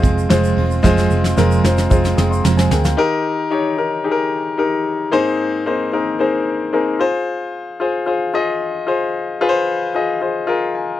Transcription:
Already playing: grand piano G#3 C4 F4 C5 D#5
0.02 picked electric bass F1, steel-string acoustic guitar F3 G#3 C4 G#4, kick, closed hi-hat, shaker
0.18 closed hi-hat, shaker
0.29 picked electric bass F1, steel-string acoustic guitar F2 C3 F3 G#3 C4 G#4, grand piano G#3 C4 F4 C5, snare, closed hi-hat, shaker
0.44 shaker
0.57 picked electric bass E1, steel-string acoustic guitar F3 G#3 C4 G#4, open hi-hat
0.71 shaker
0.83 picked electric bass F1, steel-string acoustic guitar F2 C3 F3 G#3 C4 G#4, grand piano G#3 C4 F4 C5, kick, snare, shaker
0.98 snare, shaker
1.10 picked electric bass F1, steel-string acoustic guitar G#3 C4 G#4, shaker
1.24 snare, shaker
1.36 picked electric bass F1, steel-string acoustic guitar F2 C3 F3 G#3 C4 G#4, grand piano G#3 C4 F4 A#4, snare, shaker
1.51 shaker
1.63 picked electric bass F1, steel-string acoustic guitar F3 G#3 C4 G#4, grand piano G#3 C4 F4 C5, snare, shaker
1.78 snare, shaker
1.90 picked electric bass F1, steel-string acoustic guitar F3 G#3 C4, grand piano G#3 C4 F4 C5, kick, shaker
1.94 steel-string acoustic guitar G#4
2.05 snare, shaker
2.17 picked electric bass F1, steel-string acoustic guitar F3 G#3 C4 G#4, grand piano G5 D#6, snare, shaker
2.31 grand piano D#5 C6, shaker
2.44 picked electric bass F1, steel-string acoustic guitar F2 C3 F3 G#3 C4 G#4, grand piano A#5, snare, shaker
2.57 grand piano C5 G#5, snare, shaker
2.71 picked electric bass D2, steel-string acoustic guitar F3 G#3 C4 G#4, grand piano A#4 G5, snare, shaker
2.84 grand piano G#4 F5, snare, shaker
2.97 grand piano D#3 D#4 G4 A#4
3.50 grand piano D#4 G4 C#5
3.77 grand piano D#4 G4 A#4
4.04 grand piano D#4 G4 G#4
4.12 grand piano A#4
4.58 grand piano D#4 G4 A#4
5.12 grand piano G#2 A#3 C4 D#4 G#4 C5
5.66 grand piano A#3 C4 D#4 G#4 C5
5.92 grand piano A#3 C4 D#4 G#4 A#4
6.19 grand piano A#3 C4 D#4 G#4 C5
6.73 grand piano A#3 C4 D#4 G#4 A#4
6.99 grand piano F4 G#4 C5
7.80 grand piano F4 G#4 C5
8.06 grand piano F4 G#4 C5
8.34 grand piano F4 G#4 D#5
8.87 grand piano F4 G#4 C5
9.41 grand piano F4 G#4 B4
9.49 grand piano C5
9.95 grand piano F4 G#4 D#5
10.21 grand piano F4 G#4 C5
10.47 grand piano F4 G#4 A#4
10.75 grand piano G#5

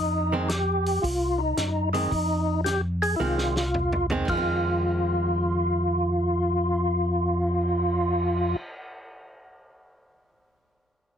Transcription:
Already playing: tonewheel organ F2 D#4
0.32 hollow-body jazz guitar D#3 G#3 C4
0.49 tonewheel organ G4, snare, closed hi-hat
0.86 open hi-hat
1.02 tonewheel organ C2 F4, kick, open hi-hat
1.38 tonewheel organ D#4
1.57 tonewheel organ F#2, snare, closed hi-hat
1.93 hollow-body jazz guitar D#3 G#3 C4, tonewheel organ D#4, open hi-hat
2.11 tonewheel organ F2, kick, open hi-hat
2.64 tonewheel organ G4, snare, closed hi-hat
3.02 tonewheel organ G#4, open hi-hat
3.16 tonewheel organ C2 E4 F4, hollow-body jazz guitar D#3
3.20 hollow-body jazz guitar G#3 C4
3.38 snare
3.56 snare
3.74 floor tom
3.93 floor tom
4.10 hollow-body jazz guitar D#3 G#3 C4, floor tom
4.25 tonewheel organ F2, hollow-body jazz guitar D#3, kick, crash
4.29 hollow-body jazz guitar G#3, tonewheel organ F4
4.37 hollow-body jazz guitar C4
4.65 cymbal swell

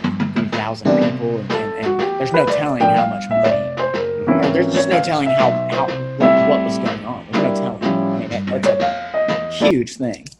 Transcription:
0.03 upright bass G2, high tom
0.20 mid tom
0.36 mid tom
0.52 upright bass A2, snare, hi-hat pedal
0.85 grand piano C2 E3 G3 B3 D4, muted upright bass stroke, kick, crash
1.01 upright bass C3, brush sweep, snare
1.49 upright bass F2, grand piano A4, snare, hi-hat pedal
1.82 grand piano F#4, snare
1.99 upright bass E2, grand piano G4, brush sweep, snare
2.34 grand piano B4
2.47 upright bass D2, grand piano D5, snare, hi-hat pedal
2.80 grand piano F3 A3 A#3 D4 G5, snare
2.96 upright bass G1, grand piano F5, brush sweep, snare
3.31 grand piano E5
3.43 upright bass F1, grand piano C#5, snare, hi-hat pedal
3.48 grand piano D5
3.77 grand piano C5, snare
3.93 upright bass F#1, grand piano A#4, brush sweep, snare
4.27 grand piano E3 A#3 C4 C#4 E4
4.42 upright bass G#1, snare, hi-hat pedal
4.74 grand piano C#5, kick, snare
4.90 upright bass A1, grand piano F5, brush sweep, snare
5.26 grand piano E5
5.39 upright bass B1, snare, hi-hat pedal
5.72 grand piano C5, snare
5.88 upright bass C2, brush sweep, snare
6.20 grand piano G3 A3 C4 E4 E5, kick, ride
6.36 upright bass F2, hi-hat pedal
6.68 muted upright bass stroke
6.84 upright bass E2, brush sweep, snare
7.32 upright bass D2, grand piano G3 A#3 D4 E4, snare, hi-hat pedal
7.81 upright bass A2, grand piano F3 G3 C#4 E4, brush sweep, snare
8.30 upright bass G2, hi-hat pedal
8.47 floor tom
8.63 grand piano C#5, snare
8.79 upright bass F2, grand piano F5, brush sweep, kick, snare, crash
9.14 grand piano D#5
9.28 upright bass E2, snare, hi-hat pedal
9.60 grand piano F3 A3 C4 E4 D5, kick, ride

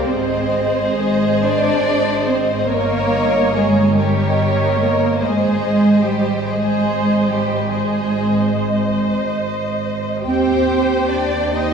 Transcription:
0.06 double bass section G#1, cello section C4, viola section G#4 C5, violin section C5 D#5
0.97 cello section G#3, violin section G#4
1.43 cello section D4, violin section D5
2.26 cello section C4, violin section C5
2.69 double bass section G1, cello section A#3, violin section A#4 D#5, viola section A#4 C#5
3.55 cello section G#3, violin section G#4
3.96 cello section G3, violin section G4 D#5, viola section A#4 C#5
4.79 cello section A#3, violin section A#4
5.19 double bass section G#1, cello section G#3, violin section G#4 D#5, viola section C5
6.04 cello section G3, violin section G4
6.45 cello section G#3, violin section G#4 D#5, viola section C5
7.29 cello section G3, violin section G4
7.69 cello section G#3, violin section G#4 D#5, viola section C5
10.24 double bass section D#2, cello section C4, viola section G4 C5, violin section C5 G5
11.08 cello section D4, violin section D5
11.52 cello section D#4, viola section G4 C5, violin section C5 D#5 G5

